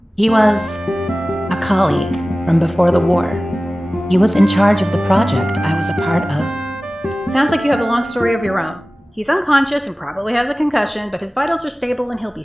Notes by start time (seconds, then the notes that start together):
0.27 F2 C4 C5
0.68 D5
0.87 G4
1.08 C4 E5
1.29 G4
1.49 C4 C5
1.90 F4
2.10 C4
2.30 C4
2.92 G4
3.13 C4
3.33 G4
3.53 C4
3.93 F4
4.14 C4
4.34 G2 D4 C5
4.76 D5
4.95 G4
5.16 B3 E5
5.35 G4 F5
5.57 D4 G5
5.98 G4 F5
6.18 D4
6.39 C4 C5
6.82 D5
7.04 G4 C5
7.26 C4 D5
7.49 A4 E5
7.72 C4 F5
8.20 F4
8.45 C4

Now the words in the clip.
He was a colleague from before the war. He was in charge of the project I was a part of. Sounds like you have a long story of your own. He's unconscious and probably has a concussion, but his vitals are stable and he'll be